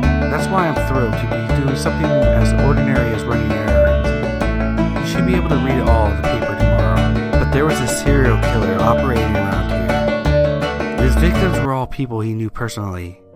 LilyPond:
<<
  \new Staff \with { instrumentName = "Resonator guitar played with a steel bar" } { \time 4/4 \key d \major \tempo 4 = 164 fis''2 r2 | a'8 bes'8 b'8 d''4 r4. | a'4. cis''8 d''8 fis'8 a'8 cis''8~ | cis''2 r4 g''8 f''8 |
r4. cis''8 d''8 cis''8 b'8 bes'8 | a'8 g'8 fis'8 e'8 fis'8 g'8 a'8 bes'8 | d''8 fis''8 a''8 g''8 fis''8 e''8 d''8 cis''8 | d''8 cis''8 b'8 bes'8 a'8 r8 cis''8 bes'8 | }
  \new Staff \with { instrumentName = "Mandolin" } { \time 4/4 \key d \major r1 | r1 | r1 | r1 |
r4 <a fis' d'' fis''>16 r4. r16 <a fis' d'' fis''>16 r8. | r4 <a fis' d'' fis''>16 r4. r16 <a fis' d'' fis''>16 r8. | r4 <a fis' d'' fis''>16 r4. r16 <a fis' d'' fis''>16 r8. | r4 <a fis' d'' fis''>16 r4. r16 <a fis' d'' fis''>16 r8. | }
  \new Staff \with { instrumentName = "Five-string banjo" } { \time 4/4 \key d \major a8 d'8 d'8 a8 d'8 d'8 a8 d'8 | d'8 a8 d'8 a8 d'8 a8 d'8 d'8 | d'8 a8 d'8 a8 d'8 a8 d'8 d'8 | a8 cis'8 e'8 a8 cis'8 e'8 a8 e'8 |
d'8 a8 d'8 d'8 d'8 a8 d'8 a8 | d'8 a8 d'8 d'8 d'8 a8 d'8 a8 | a8 d'8 a8 d'8 a8 d'8 d'8 d'8 | d'8 a8 d'8 a8 d'8 a8 d'8 d'8 | }
  \new Staff \with { instrumentName = "Steel-string acoustic guitar" } { \time 4/4 \key d \major << { r4 <d a d' fis'>8 <d' fis'>8 r4 <d a d' fis'>4 | r4 <d a d' fis'>8 <d' fis'>8 r4 <d a d' fis'>4 | r4 <d a d' fis'>8 <d' fis'>8 r4 <d a d' fis'>8 <d' fis'>8 | r4 <e a cis' e'>4 r4 <e a cis' e'>4 |
r4 <d a d' fis'>8 <d' fis'>8 r4 <d a d' fis'>8 <d' fis'>8 | r4 <d a d' fis'>8 <d' fis'>8 r4 <d a d' fis'>8 <d' fis'>8 | r4 <d a d' fis'>4 r4 <d a d' fis'>8 <d' fis'>8 | r4 <d a d' fis'>8 <d' fis'>8 r4 <d a d' fis'>8 <d' fis'>8 | } \\ { d2 a,2 | d2 a,2 | d2 a,2 | a,2 e,2 |
d2 a,2 | d2 a,2 | d2 a,2 | d2 a,2 | } >> }
  \new Staff \with { instrumentName = "Upright bass" } { \clef bass \time 4/4 \key d \major d,2 a,,2 | d,2 a,,2 | d,2 cis,4 b,,4 | a,,2 b,,4 cis,4 |
d,2 a,,2 | d,2 a,,2 | d,2 a,,2 | d,2 b,,4 a,,4 | }
>>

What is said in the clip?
That's why I'm thrilled to be doing something as ordinary as running errands. You should be able to read it all in the paper tomorrow. But there was a serial killer operating around here. His victims were all people he knew personally.